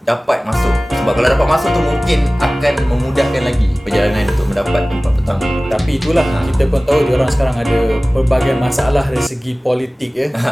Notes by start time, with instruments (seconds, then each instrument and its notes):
0.51 fingered electric bass A#1, horn section C#3 A#3 F4, kick, closed hi-hat
0.75 closed hi-hat
0.90 fingered electric bass C2, horn section D#3 C4 D#4, clean electric guitar C#4 F4 A#4, reed electric piano F4 A#4 C#5 F5, closed hi-hat
1.14 fingered electric bass C2, clean electric guitar C#4 F4 A#4
1.27 fingered electric bass C#2, horn section C#3 A#3 F4, kick, cross-stick, closed hi-hat
1.51 closed hi-hat
1.64 fingered electric bass A1, clean electric guitar C#4 F4 A#4, reed electric piano F4 A#4 C#5 F5, closed hi-hat
1.89 clean electric guitar C#4 F4 A#4
2.03 fingered electric bass A#1, kick, closed hi-hat
2.26 closed hi-hat
2.39 fingered electric bass C2, horn section C#3 A#3 F4, clean electric guitar C#4 F4 A#4, reed electric piano F4 A#4 C#5 F5, closed hi-hat
2.65 clean electric guitar C#4 F4 A#4
2.77 fingered electric bass C#2, kick, cross-stick, closed hi-hat
3.00 closed hi-hat
3.15 clean electric guitar C#4 F4 A#4, reed electric piano F4 A#4 C#5 F5, open hi-hat
3.40 clean electric guitar C#4 F4 A#4
3.53 fingered electric bass F1, kick, closed hi-hat
3.76 closed hi-hat
3.90 fingered electric bass A1, clean electric guitar C4 F4 A4, reed electric piano F4 A4 C5 F5, closed hi-hat
4.15 fingered electric bass A1, clean electric guitar C4 F4 A4
4.28 fingered electric bass C2, kick, cross-stick, closed hi-hat
4.52 closed hi-hat
4.65 fingered electric bass A1, clean electric guitar C4 F4 A4, reed electric piano F4 A4 C5 F5, closed hi-hat
4.90 clean electric guitar C4 F4 A4
5.04 fingered electric bass F1, kick, closed hi-hat
5.27 closed hi-hat
5.41 fingered electric bass F#1, clean electric guitar C4 F4 A4, reed electric piano F4 A4 C5 F5, closed hi-hat
5.64 clean electric guitar C4 F4 A4
5.79 fingered electric bass A1, kick, snare, closed hi-hat
6.01 snare, closed hi-hat
6.15 clean electric guitar C4 F4 A4, reed electric piano F4 A4 C5 F5, mid tom, open hi-hat
6.39 clean electric guitar C4 F4 A4, floor tom
6.53 fingered electric bass A#1, kick, closed hi-hat
6.76 closed hi-hat
6.91 fingered electric bass C2, clean electric guitar C#4 F4 A#4, reed electric piano F4 A#4 C#5 F5, closed hi-hat
7.13 fingered electric bass C2, clean electric guitar C#4 F4 A#4
7.28 fingered electric bass C#2, kick, cross-stick, closed hi-hat
7.52 closed hi-hat
7.65 fingered electric bass A1, clean electric guitar C#4 F4 A#4, reed electric piano F4 A#4 C#5 F5, closed hi-hat
7.89 clean electric guitar C#4 F4 A#4
8.03 fingered electric bass A#1, kick, closed hi-hat
8.27 closed hi-hat
8.40 fingered electric bass C2, clean electric guitar C#4 F4 A#4, reed electric piano F4 A#4 C#5 F5, closed hi-hat
8.64 clean electric guitar C#4 F4 A#4
8.78 fingered electric bass C#2, kick, cross-stick, closed hi-hat
9.01 closed hi-hat
9.15 clean electric guitar C#4 F4 A#4, reed electric piano F4 A#4 C#5 F5, open hi-hat